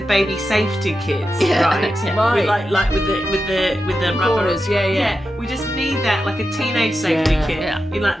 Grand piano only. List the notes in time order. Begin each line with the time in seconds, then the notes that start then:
Already playing: C4 C5
0.21 D3 D4
0.55 G3 G4
0.88 D4 D5
1.22 F3 F4
1.38 D3 D4
1.72 G3 G4
2.06 F3 F4
2.23 D4 D5
2.56 G#3 G#4
2.90 D#3 D#4
3.23 G3 G4
3.57 D#4 D#5
3.90 G3 G4
4.07 D3 D4
4.41 B3 B4
4.74 G3 G4
4.91 D4 D5
5.25 A#3 A#4
5.58 D#3 D#4
5.91 G3 G4
6.25 D#4 D#5
6.58 G#3 G#4
6.75 D#3 D#4
7.08 C4 C5
7.42 G#3 G#4
7.58 D#4 D#5
7.92 C4 C5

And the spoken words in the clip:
baby safety kits, Yeah, right? yeah. Right. With, like like with the with the with the rubber corners, yeah, yeah. We just need that like a teenage safety Yeah. kit. Yeah. You know, like